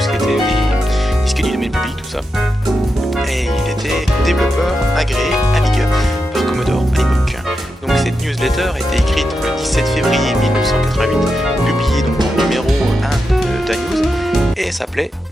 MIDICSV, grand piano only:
0, 0, Header, 1, 2, 480
1, 0, Start_track
1, 0, Tempo, 307377
1, 789, Time_signature, 4, 2, 24, 8
1, 22704, End_track
2, 0, Start_track
2, 0, Title_t, "Grand piano"
2, 0, Program_c, 0, 0
2, 301, Note_on_c, 0, 56, 55
2, 307, Note_on_c, 0, 59, 54
2, 319, Note_on_c, 0, 61, 55
2, 326, Note_on_c, 0, 63, 58
2, 335, Note_on_c, 0, 65, 60
2, 564, Note_off_c, 0, 56, 0
2, 567, Note_off_c, 0, 59, 0
2, 573, Note_off_c, 0, 61, 0
2, 577, Note_off_c, 0, 63, 0
2, 581, Note_off_c, 0, 65, 0
2, 2221, Note_on_c, 0, 56, 58
2, 2227, Note_on_c, 0, 58, 55
2, 2236, Note_on_c, 0, 60, 52
2, 2243, Note_on_c, 0, 63, 53
2, 2253, Note_on_c, 0, 66, 60
2, 2483, Note_off_c, 0, 56, 0
2, 2487, Note_off_c, 0, 58, 0
2, 2491, Note_off_c, 0, 60, 0
2, 2495, Note_off_c, 0, 63, 0
2, 2499, Note_off_c, 0, 66, 0
2, 4153, Note_on_c, 0, 56, 55
2, 4161, Note_on_c, 0, 58, 50
2, 4166, Note_on_c, 0, 60, 51
2, 4169, Note_on_c, 0, 63, 52
2, 4182, Note_on_c, 0, 66, 63
2, 4409, Note_off_c, 0, 56, 0
2, 4413, Note_off_c, 0, 58, 0
2, 4415, Note_off_c, 0, 60, 0
2, 4417, Note_off_c, 0, 63, 0
2, 4424, Note_off_c, 0, 66, 0
2, 4615, Note_on_c, 0, 56, 50
2, 4616, Note_on_c, 0, 59, 45
2, 4634, Note_on_c, 0, 61, 49
2, 4634, Note_on_c, 0, 63, 47
2, 4643, Note_on_c, 0, 65, 56
2, 4880, Note_off_c, 0, 56, 0
2, 4880, Note_off_c, 0, 59, 0
2, 4889, Note_off_c, 0, 61, 0
2, 4889, Note_off_c, 0, 63, 0
2, 4894, Note_off_c, 0, 65, 0
2, 6539, Note_on_c, 0, 56, 51
2, 6545, Note_on_c, 0, 59, 45
2, 6556, Note_on_c, 0, 61, 50
2, 6559, Note_on_c, 0, 63, 45
2, 6578, Note_on_c, 0, 65, 57
2, 6801, Note_off_c, 0, 56, 0
2, 6805, Note_off_c, 0, 59, 0
2, 6810, Note_off_c, 0, 61, 0
2, 6812, Note_off_c, 0, 63, 0
2, 6821, Note_off_c, 0, 65, 0
2, 9910, Note_on_c, 0, 56, 52
2, 9919, Note_on_c, 0, 58, 55
2, 9931, Note_on_c, 0, 63, 53
2, 9934, Note_on_c, 0, 60, 53
2, 9943, Note_on_c, 0, 66, 60
2, 10167, Note_off_c, 0, 56, 0
2, 10171, Note_off_c, 0, 58, 0
2, 10178, Note_off_c, 0, 63, 0
2, 10179, Note_off_c, 0, 60, 0
2, 10184, Note_off_c, 0, 66, 0
2, 10380, Note_on_c, 0, 54, 56
2, 10384, Note_on_c, 0, 58, 53
2, 10389, Note_on_c, 0, 60, 48
2, 10406, Note_on_c, 0, 63, 54
2, 10410, Note_on_c, 0, 66, 62
2, 10642, Note_off_c, 0, 54, 0
2, 10644, Note_off_c, 0, 58, 0
2, 10647, Note_off_c, 0, 60, 0
2, 10655, Note_off_c, 0, 63, 0
2, 10657, Note_off_c, 0, 66, 0
2, 10852, Note_on_c, 0, 54, 49
2, 10862, Note_on_c, 0, 58, 42
2, 10873, Note_on_c, 0, 60, 48
2, 10878, Note_on_c, 0, 63, 45
2, 10879, Note_on_c, 0, 66, 55
2, 11118, Note_off_c, 0, 54, 0
2, 11123, Note_off_c, 0, 58, 0
2, 11129, Note_off_c, 0, 60, 0
2, 11131, Note_off_c, 0, 63, 0
2, 11132, Note_off_c, 0, 66, 0
2, 12287, Note_on_c, 0, 53, 52
2, 12298, Note_on_c, 0, 58, 48
2, 12301, Note_on_c, 0, 60, 50
2, 12309, Note_on_c, 0, 61, 51
2, 12318, Note_on_c, 0, 68, 55
2, 12556, Note_off_c, 0, 53, 0
2, 12561, Note_off_c, 0, 58, 0
2, 12563, Note_off_c, 0, 60, 0
2, 12566, Note_off_c, 0, 61, 0
2, 12571, Note_off_c, 0, 68, 0
2, 15639, Note_on_c, 0, 53, 61
2, 15646, Note_on_c, 0, 58, 53
2, 15648, Note_on_c, 0, 61, 52
2, 15665, Note_on_c, 0, 63, 55
2, 15669, Note_on_c, 0, 67, 67
2, 15911, Note_off_c, 0, 53, 0
2, 15915, Note_off_c, 0, 58, 0
2, 15916, Note_off_c, 0, 61, 0
2, 15924, Note_off_c, 0, 63, 0
2, 15926, Note_off_c, 0, 67, 0
2, 16132, Note_on_c, 0, 54, 60
2, 16141, Note_on_c, 0, 58, 54
2, 16150, Note_on_c, 0, 63, 55
2, 16151, Note_on_c, 0, 60, 58
2, 16166, Note_on_c, 0, 68, 68
2, 16398, Note_off_c, 0, 54, 0
2, 16403, Note_off_c, 0, 58, 0
2, 16407, Note_off_c, 0, 60, 0
2, 16407, Note_off_c, 0, 63, 0
2, 16415, Note_off_c, 0, 68, 0
2, 17375, Note_on_c, 0, 53, 70
2, 17378, Note_on_c, 0, 57, 58
2, 17391, Note_on_c, 0, 61, 63
2, 17392, Note_on_c, 0, 63, 63
2, 17409, Note_on_c, 0, 68, 73
2, 17556, Note_off_c, 0, 53, 0
2, 17558, Note_off_c, 0, 57, 0
2, 17564, Note_off_c, 0, 61, 0
2, 17565, Note_off_c, 0, 63, 0
2, 17573, Note_off_c, 0, 68, 0
2, 18047, Note_on_c, 0, 53, 49
2, 18062, Note_on_c, 0, 58, 44
2, 18075, Note_on_c, 0, 60, 49
2, 18075, Note_on_c, 0, 61, 44
2, 18083, Note_on_c, 0, 68, 52
2, 18315, Note_off_c, 0, 53, 0
2, 18323, Note_off_c, 0, 58, 0
2, 18329, Note_off_c, 0, 60, 0
2, 18329, Note_off_c, 0, 61, 0
2, 18333, Note_off_c, 0, 68, 0
2, 19299, Note_on_c, 0, 53, 63
2, 19313, Note_on_c, 0, 58, 54
2, 19317, Note_on_c, 0, 61, 55
2, 19328, Note_on_c, 0, 63, 53
2, 19329, Note_on_c, 0, 67, 67
2, 19478, Note_off_c, 0, 53, 0
2, 19485, Note_off_c, 0, 58, 0
2, 19487, Note_off_c, 0, 61, 0
2, 19492, Note_off_c, 0, 63, 0
2, 19493, Note_off_c, 0, 67, 0
2, 19977, Note_on_c, 0, 54, 60
2, 19978, Note_on_c, 0, 58, 51
2, 19982, Note_on_c, 0, 60, 49
2, 19997, Note_on_c, 0, 63, 55
2, 19999, Note_on_c, 0, 68, 68
2, 20240, Note_off_c, 0, 54, 0
2, 20241, Note_off_c, 0, 58, 0
2, 20243, Note_off_c, 0, 60, 0
2, 20250, Note_off_c, 0, 63, 0
2, 20251, Note_off_c, 0, 68, 0
2, 22371, Note_on_c, 0, 53, 59
2, 22381, Note_on_c, 0, 59, 53
2, 22395, Note_on_c, 0, 61, 57
2, 22400, Note_on_c, 0, 63, 51
2, 22403, Note_on_c, 0, 68, 62
2, 22638, Note_off_c, 0, 53, 0
2, 22643, Note_off_c, 0, 59, 0
2, 22650, Note_off_c, 0, 61, 0
2, 22652, Note_off_c, 0, 63, 0
2, 22654, Note_off_c, 0, 68, 0
2, 22704, End_track
0, 0, End_of_file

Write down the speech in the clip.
ce qui était des disques du domaine public, tout ça et il était développeur agréé Amiga par Commodore à l'époque. Donc cette newsletter a été écrite le 17 février 1988, publiée donc dans le numéro 1 euh, d'Anews, et s'appelait